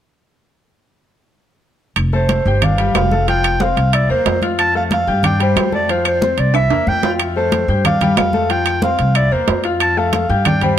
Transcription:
1.96 upright bass F1, high conga, high timbale, claves
2.13 grand piano A3 A4 A5, clarinet C5, high conga
2.29 high conga, high timbale, low timbale
2.46 upright bass G1, grand piano G4 G5 G6, high conga
2.62 grand piano D4 D5 D6, clarinet F5, high conga, low conga, high timbale, claves
2.78 grand piano G3 G4 G5, high conga, high timbale
2.95 upright bass F1, clarinet F5, high conga, high timbale, low timbale, claves
3.11 grand piano A3 A4 A5, high conga
3.27 grand piano F3 F4 F5, clarinet G5, high conga, high timbale
3.44 high conga, high timbale, claves
3.60 grand piano C4 C5 C6, clarinet F5, high conga, low timbale
3.77 upright bass C2, high conga, high timbale
3.93 grand piano E4 E5 E6, clarinet D5, high conga, high timbale, claves
4.09 upright bass E2, grand piano A#3 A#4 A#5, clarinet C5, high conga
4.26 upright bass F2, high conga, high timbale, low timbale
4.42 grand piano F4 F5 F6, high conga, high timbale
4.58 clarinet A5, high conga, high timbale, claves
4.75 grand piano A3 A4 A5, clarinet F5, high conga
4.91 clarinet F5, high conga, high timbale, low timbale
5.07 upright bass G2, grand piano G4 G5 G6, high conga
5.23 grand piano D4 D5 D6, clarinet G5, high conga, low conga, high timbale, claves
5.40 grand piano G3 G4 G5, clarinet C5, high conga, high timbale
5.56 upright bass F2, high conga, high timbale, low timbale, claves
5.72 grand piano A3 A4 A5, clarinet D5, high conga
5.89 grand piano F3 F4 F5, clarinet C5, high conga, high timbale
6.05 clarinet C5, high conga, high timbale, claves
6.21 grand piano C4 C5 C6, high conga, low timbale
6.38 upright bass C2, clarinet D5, high conga, high timbale
6.54 grand piano E4 E5 E6, clarinet E5, high conga, high timbale, claves
6.70 upright bass E2, grand piano A#3 A#4 A#5, high conga, high timbale
6.87 upright bass F2, clarinet G5, high conga
7.03 grand piano F4 F5 F6, high conga, low timbale
7.19 high conga, high timbale, claves
7.36 grand piano A3 A4 A5, clarinet C5, high conga
7.52 high conga, high timbale, low timbale
7.68 upright bass G2, grand piano G4 G5 G6, high conga
7.85 grand piano D4 D5 D6, clarinet F5, high conga, low conga, high timbale, claves
8.01 grand piano G3 G4 G5, high conga, low conga, high timbale
8.17 upright bass F2, clarinet F5, high conga, high timbale, low timbale, claves
8.33 grand piano A3 A4 A5, high conga
8.49 grand piano F3 F4 F5, clarinet G5, high conga, high timbale
8.66 high conga, high timbale, claves
8.82 grand piano C4 C5 C6, clarinet F5, high conga, low timbale
8.99 upright bass C2, high conga, high timbale
9.15 grand piano E4 E5 E6, clarinet D5, high conga, high timbale, claves
9.32 upright bass E2, grand piano A#3 A#4 A#5, clarinet C5, high conga
9.48 upright bass F2, high conga, high timbale, low timbale
9.64 grand piano F4 F5 F6, high timbale
9.80 clarinet A5, high conga, high timbale, claves
9.97 grand piano A3 A4 A5, clarinet F5, high conga
10.13 clarinet F5, high conga, high timbale, low timbale
10.29 upright bass G2, grand piano G4 G5 G6, high conga
10.45 grand piano D4 D5 D6, clarinet G5, high conga, low conga, high timbale, claves
10.61 grand piano G3 G4 G5, clarinet C5, high conga, low conga, high timbale

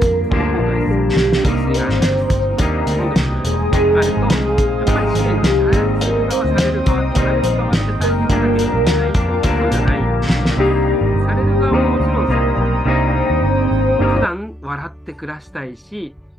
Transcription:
Already playing: clean electric guitar G2 D3 F3 A#3 D4, reed electric piano A#3 D4 F4 G4, soft synth lead A#4
0.02 picked electric bass F2, kick, closed hi-hat
0.30 picked electric bass D2, clean electric guitar G2 D3 F3 A#3 D4, reed electric piano A#3 D4 F4 G4, kick
0.59 picked electric bass A#1
0.88 picked electric bass A#1, soft synth lead G4
1.16 picked electric bass B1, snare
1.33 snare
1.44 picked electric bass C2, clean electric guitar C3 G3 A#3 D#4, reed electric piano A#3 D4 D#4 G4, soft synth lead A#4, ambient pad C5 G5 A#5 D#6, kick, closed hi-hat
1.74 soft synth lead C5, closed hi-hat
1.89 picked electric bass G#1, snare
2.01 picked electric bass G1, snare, closed hi-hat
2.30 picked electric bass G1, kick, closed hi-hat
2.58 picked electric bass D#2, clean electric guitar C3 G3 A#3, reed electric piano A#3 D4 D#4 G4, soft synth lead A#4, kick, closed hi-hat
2.62 clean electric guitar D#4
2.87 picked electric bass D2, closed hi-hat
3.16 picked electric bass C2, snare, closed hi-hat
3.45 picked electric bass E1, soft synth lead G#4, closed hi-hat
3.71 picked electric bass F1, clean electric guitar F2 C3 D#3 G#3, reed electric piano G#3 C4 D#4 G5, ambient pad D#5 F5, kick, closed hi-hat
3.76 clean electric guitar D#4
4.02 closed hi-hat
4.17 picked electric bass G#1
4.29 picked electric bass C2, snare, closed hi-hat
4.58 picked electric bass A#1, kick, closed hi-hat
4.85 picked electric bass G#1, clean electric guitar F2 C3 D#3 G#3 D#4, reed electric piano G#3 C4 D#4 G5, kick, closed hi-hat
5.15 picked electric bass G#1, closed hi-hat
5.43 picked electric bass C2, soft synth lead G4, snare, closed hi-hat
5.72 picked electric bass G#1, clean electric guitar G3 C4 D#4, reed electric piano A#3 C4 D#4 G4, soft synth lead G#4, ambient pad G5 D#6, kick, closed hi-hat
5.76 clean electric guitar G#2 D#3
6.01 soft synth lead A#4, closed hi-hat
6.31 soft synth lead C5, closed hi-hat
6.44 picked electric bass D2
6.57 picked electric bass D#2, snare, closed hi-hat
6.86 picked electric bass C2, clean electric guitar G3 C4 D#4, kick, closed hi-hat
7.14 picked electric bass C2, clean electric guitar G#2 D#3 G3 C4, reed electric piano A#3 C4 D#4 G4, soft synth lead C5, kick, closed hi-hat
7.19 clean electric guitar D#4
7.43 picked electric bass A#1, closed hi-hat
7.72 picked electric bass G#1, snare, closed hi-hat
8.00 picked electric bass F#1, soft synth lead A#4, closed hi-hat
8.29 picked electric bass G1, clean electric guitar G2 D3 F3 A#3 D4, reed electric piano A3 D4 F4 G4, ambient pad A#4 F5 D6, kick, closed hi-hat
8.35 reed electric piano A#3
8.59 closed hi-hat
8.74 picked electric bass A#1
8.86 picked electric bass D2, snare, closed hi-hat
9.14 picked electric bass F2, clean electric guitar F3 A#3 D4, kick, closed hi-hat
9.42 picked electric bass D2, clean electric guitar G2 D3 F3 A#3 D4, reed electric piano A#3 D4 F4 G4, kick, closed hi-hat
9.72 picked electric bass A#1, closed hi-hat
9.88 kick
10.00 picked electric bass A#1
10.29 picked electric bass B1, snare
10.45 snare
10.56 picked electric bass C2, clean electric guitar C3 G3 A#3, reed electric piano A#3 D4 D#4 G4, soft synth lead G4, ambient pad C5 G5 A#5 D#6
10.61 clean electric guitar D#4
10.87 soft synth lead G4
11.01 picked electric bass G#1
11.14 picked electric bass G1
11.43 picked electric bass G1
11.71 picked electric bass D#2, clean electric guitar C3 G3 A#3 D#4, reed electric piano A#3 D4 D#4 G4, soft synth lead C5
12.00 picked electric bass D2
12.29 picked electric bass C2, clean electric guitar C3 G3 A#3 D#4, soft synth lead A#4
12.57 picked electric bass B1, soft synth lead A#4
12.85 picked electric bass C2, clean electric guitar C3 G3 A#3 D#4, reed electric piano A#3 D4 D#4 G4, soft synth lead C5
13.30 picked electric bass D#2
13.43 picked electric bass G1
13.71 picked electric bass G#1
13.99 picked electric bass G1, clean electric guitar C3 G3 A#3 D#4, reed electric piano A#3 D4 D#4 G4

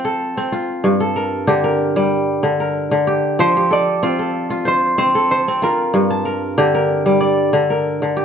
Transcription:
Already playing: kora F3 C4 F4 C5
0.05 kora A4
0.37 kora C4
0.52 kora F4
0.84 kora G2
1.00 kora A4
1.16 kora A#4
1.47 kora D3 G4
1.64 kora A#4
1.96 kora G3
2.43 kora D3
2.60 kora A#4
2.91 kora D3
3.07 kora G4
3.39 kora F3, harp C5
3.57 kora G4
3.71 kora A4, harp D5
4.03 kora C4 F4
4.19 kora A4
4.50 kora F4
4.65 kora C5, harp C5
4.98 kora C4, harp C5
5.15 kora A4
5.31 harp C5
5.48 kora C4
5.62 kora F4, harp A#4
5.94 kora G2
6.10 kora A5
6.25 kora A#4
6.58 kora D3 G4
6.75 kora A#4
7.06 kora G3
7.21 kora D5
7.53 kora D3
7.70 kora A#4
8.02 kora D3
8.17 kora G4

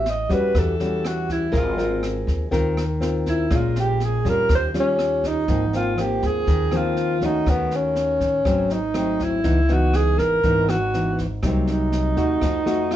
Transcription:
Already playing: upright bass A1, nylon-string guitar A2, alto saxophone E5
0.06 alto saxophone D#5, snare
0.30 upright bass E2, nylon-string guitar G3 C#4 F#4, alto saxophone B4, kick, snare
0.55 upright bass E2, nylon-string guitar E3, alto saxophone A4, kick, cross-stick, snare
0.80 nylon-string guitar G3 C#4 F#4, snare
1.05 alto saxophone F#4, cross-stick, snare
1.29 alto saxophone E4, kick, snare
1.52 upright bass G#1, nylon-string guitar G#3 C4 F4 A#4, kick, snare
1.57 alto saxophone F4
1.77 nylon-string guitar C4 F4 A#4, snare
2.03 cross-stick, snare
2.27 upright bass D#2, kick, snare
2.51 upright bass D#2, nylon-string guitar D#3 C4 F4 A#4, kick, snare
2.77 cross-stick, snare
3.01 nylon-string guitar C4 F4 A#4, snare
3.26 alto saxophone E4, kick, snare
3.51 upright bass A#1, nylon-string guitar A#2 G#3 C#4 F4, kick, cross-stick, snare
3.55 alto saxophone F4
3.76 alto saxophone G4, snare
4.00 snare
4.05 alto saxophone G#4
4.25 upright bass F2, nylon-string guitar G3 C#4 F4, kick, snare
4.29 alto saxophone A#4
4.49 upright bass D#2, nylon-string guitar D#3, kick, cross-stick, snare
4.55 alto saxophone C5
4.74 nylon-string guitar G3 C#4 F4, snare
4.80 alto saxophone C#4
4.99 cross-stick, snare
5.24 alto saxophone D#4, kick, snare
5.48 upright bass G#1, nylon-string guitar G#2 F3 A#3 C4, kick, snare
5.73 nylon-string guitar F3 A#3 C4, alto saxophone F4, snare
5.98 nylon-string guitar F3 A#3 C4, alto saxophone G4, cross-stick, snare
6.22 upright bass D#2, alto saxophone G#4, kick, snare
6.47 upright bass D#2, nylon-string guitar D#3, kick, snare
6.71 nylon-string guitar F3 A#3 C4, cross-stick, snare
6.77 alto saxophone F4
6.97 snare
7.21 nylon-string guitar A3 C#4 F#4, alto saxophone D#4, kick, snare
7.46 upright bass D#2, nylon-string guitar D#3, alto saxophone B3, kick, cross-stick, snare
7.71 snare
7.75 alto saxophone C#4
7.96 snare
8.20 upright bass A2, kick, snare
8.45 upright bass G#1, nylon-string guitar G#2 F#3 A3 C4, kick, cross-stick, snare
8.70 alto saxophone D#4, snare
8.94 nylon-string guitar F#3 A3 C4, cross-stick, snare
9.20 alto saxophone E4, kick, snare
9.44 upright bass C#2, nylon-string guitar C#3 E3 B3 D#4, kick, snare
9.69 nylon-string guitar E3 B3 D#4, alto saxophone F#4, snare
9.94 alto saxophone G#4, cross-stick, snare
10.18 upright bass G#1, alto saxophone A#4, kick, snare
10.44 upright bass G#1, nylon-string guitar G#2 E3 B3 D#4, kick, snare
10.69 alto saxophone F#4, cross-stick, snare
10.94 nylon-string guitar E3 B3 D#4, snare
11.18 kick, snare
11.43 upright bass C2, nylon-string guitar C3 F#3 A#3 D#4, kick, cross-stick, snare
11.47 alto saxophone C4
11.67 alto saxophone D#4, snare
11.92 snare
12.16 upright bass D#2, nylon-string guitar A3 D#4 F#4, kick, snare
12.41 upright bass F2, nylon-string guitar F3, kick, cross-stick, snare
12.66 nylon-string guitar A3 D#4 F#4, snare
12.91 cross-stick, snare

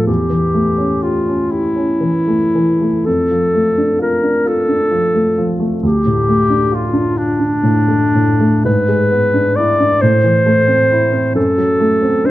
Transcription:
Already playing: grand piano A2 F3 D4 A4
0.07 grand piano E2, clarinet G4
0.30 grand piano E3
0.54 grand piano A3
0.78 grand piano C#4
1.03 clarinet F4, grand piano G4
1.27 grand piano C#4
1.51 clarinet E4, grand piano G4
1.76 grand piano C#4
2.01 grand piano E3
2.28 grand piano A3
2.55 grand piano E3
2.81 grand piano A3
3.06 grand piano F2, clarinet A4
3.31 grand piano F3
3.55 grand piano A3
3.78 grand piano D4
3.99 grand piano F4, clarinet A#4
4.23 grand piano D4
4.45 grand piano F4, clarinet A4
4.68 grand piano D4
4.91 grand piano F3
5.15 grand piano A3
5.38 grand piano F3
5.60 grand piano A3
5.83 grand piano D2, clarinet G4
6.06 grand piano A2
6.29 grand piano A3
6.50 grand piano D4
6.72 grand piano F4, clarinet F4
6.93 grand piano D4
7.16 clarinet D4, grand piano F4
7.39 grand piano D4
7.63 grand piano A2
7.88 grand piano A3
8.15 grand piano A2
8.41 grand piano A3
8.64 grand piano G#2, clarinet B4
8.88 grand piano G#3
9.11 grand piano B3
9.34 grand piano D4
9.56 grand piano E4, clarinet D5
9.80 grand piano D4
10.01 grand piano A2, clarinet C5
10.24 grand piano E3
10.46 grand piano A3
10.67 grand piano C4
10.92 grand piano E4
11.12 grand piano C4
11.35 grand piano F#2, clarinet A4
11.58 grand piano F#3
11.80 grand piano A3
12.02 grand piano C4
12.24 grand piano D4, clarinet C5

